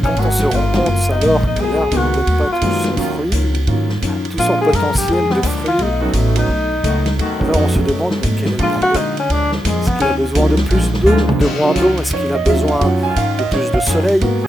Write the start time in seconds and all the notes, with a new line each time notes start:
Already playing: A#1
0.03 C#4, kick, ride
0.15 G#1 F#3 G#3 A#3 B3 F#4 G#4, kick, ride
0.19 F#4 A#4
0.39 snare
0.51 G1 G#3 B3 F4 F#4 A#4, kick, hi-hat pedal, ride
0.74 D#3 G#3 A#3 B3 F#4, snare, ride
0.86 F#1 G#3 B3 F#4 A#4, kick, ride
1.11 D#4
1.21 A#1 G#3 B3 F#4 A#4, kick, hi-hat pedal, ride
1.43 D#4, kick
1.56 B1 F#3 G#3 A#3 B3 F#4 G#4 A#4, kick, ride
1.61 G#4
1.91 C#2 D#3 G#3 A#3 B3 F#4 A#4, kick, hi-hat pedal, ride
1.97 F#4
2.14 ride
2.26 D#2 G#3 B3 F#4 A#4, kick, ride
2.49 F4, muted upright bass stroke
2.61 F#2 D#3 F#3 G#3 A#3 B3 F#4 A#4, kick, hi-hat pedal, ride
2.84 snare, ride
2.96 D#2 D#3 F#3 A#3 C#4 F4, kick, ride
3.32 C#2 D#3 F#3 C#4 F4, kick, hi-hat pedal, ride
3.55 ride
3.66 G#2 D#3 F#3 A#3 C#4 F4, kick, ride
3.89 snare
4.01 F#2 D#3 F#3 C#4 F4, kick, hi-hat pedal, ride
4.25 ride
4.36 A#2 F3 G#3 A#3 D4 F4, kick, ride
4.61 G#4
4.72 F#2 A#2 F3 G#3 D4 A#4, kick, snare, hi-hat pedal, ride
4.95 G4, kick, ride
5.06 F2 A#2 F3 G#3 D4, kick, ride
5.13 G#4
5.30 B3, snare
5.42 D2 A#2 F3 G#3 D4, kick, hi-hat pedal, ride
5.47 D4
5.66 F4, ride
5.77 B1 B2 F#3 A3 D#4, kick, ride
5.83 D#4
5.99 D#3 F#3 A3 B3 C#4 D#4 F#4
6.03 F#3
6.13 A1 B2 F#3 A3 D#4, kick, hi-hat pedal, ride
6.36 F#3 A3 B3 C#4 D#4, ride
6.47 B1 B2 F#3 A3 D#4, kick
6.83 C#2 B2 D#3 F#3 A3 B3 D#4 F#4, kick, hi-hat pedal, ride
7.06 snare, ride
7.18 D#2 B2 D#3 F#3 A3 B3 D#4 F#4, kick, ride
7.40 F#3 A3 B3 C#4 D#4, kick
7.53 F2 B2 D#3 F#3 A3 B3 D#4 F#4, kick, hi-hat pedal, ride
7.75 F#3 A3 B3 C#4 F#4, kick
7.88 F#2 B2 F#3 A3 D#4, kick, ride
8.11 snare
8.23 G#2 B2 F#3 A3 D#4, kick, hi-hat pedal, ride
8.45 snare
8.58 A#2 D3 F3 G#3 A#3 D4 F4, kick, ride
8.62 F4
8.81 F#4, muted upright bass stroke, ride
8.94 A#2 D3 F3 G#3 D4 D#4, kick, hi-hat pedal, ride
9.17 C#4, ride
9.30 D2 A#2 F3 G#3 D4, kick, ride
9.52 F3, snare
9.64 F2 A#2 F3 G#3 D4, kick, snare, hi-hat pedal, ride
9.87 B3, kick, ride
9.99 D#2 D#3 F#3 C#4 F4, kick, ride
10.35 C#2 D#3 F#3 A#3 C#4 F4, kick, hi-hat pedal, ride
10.57 snare, ride
10.69 A#1 A#2 D3 G#3 A#3 D4 F4, kick, ride
10.74 F4
10.83 snare
10.94 snare
11.03 D2 A#2 D3 F3 G#3 A#3 D4 F4, hi-hat pedal
11.08 F4
11.17 snare
11.29 mid tom
11.40 D#2 D#3 F#3 C#4 F4, kick, crash
11.61 F#3 C#4 F4, muted upright bass stroke
11.75 C#2 D#3 F#3 C#4 F4, kick, hi-hat pedal, ride
11.97 ride
12.09 F2 D#3 F#3 C#4 F4, kick, ride
12.13 C#5
12.35 D#5
12.45 D#2 D#3 F#3 C#4 F4 E5, kick, hi-hat pedal, ride
12.68 F5, ride
12.79 F#2 D#3 F#3 C#4 F4 F5, kick, ride
12.83 F4 F#5
13.03 D#3 F#3 C#4 F4 G#5
13.15 G#2 D#3 F#3 C#4 F4 F5, kick, hi-hat pedal, ride
13.39 D#5, ride
13.50 A#2 D#3 F#3 C#4 F4 C#5, kick, snare, ride
13.74 F5, kick
13.86 F#2 D#3 F#3 C#4 F4 G#4, kick, hi-hat pedal, ride
14.08 ride
14.20 G#2 G#3 A#3 B3 F#4 A#4, kick, ride
14.42 F#3 G#4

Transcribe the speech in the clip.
quand on se rend compte alors que l'arbre ne donne pas tout son fruit ou tout son potentiel de fruits, alors on se demande mais quel est le problème? Est-ce qu'il a besoin de plus d'eau ou de moins d'eau? Est-ce qu'il a besoin de plus de soleil,